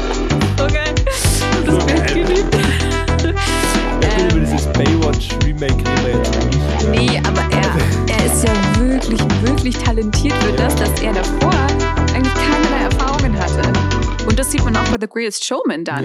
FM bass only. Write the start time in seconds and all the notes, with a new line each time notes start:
0.30 D2
0.42 G1
1.25 G1
2.52 D2
2.64 E1
3.08 E1
4.74 B1
4.86 F#1
5.69 F#1
6.97 B1
7.08 D2
7.52 D2
7.80 F#1
8.63 D2
9.19 D2
9.30 G1
10.14 G1
11.41 D2
11.53 E1
11.97 E1
13.64 B1
13.75 F#1
14.58 F#1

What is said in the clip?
Das ist so geil. Das So Bild geil. geliebt. Ja, gut, über Ähm. dieses Baywatch-Remake reden wir jetzt mal nicht, ne? Nee, aber er, er ist ja wirklich, wirklich talentiert für Ja. das, dass er davor eigentlich keinerlei Erfahrungen Mhm. hatte. Und das sieht man auch bei The Greatest Showman dann.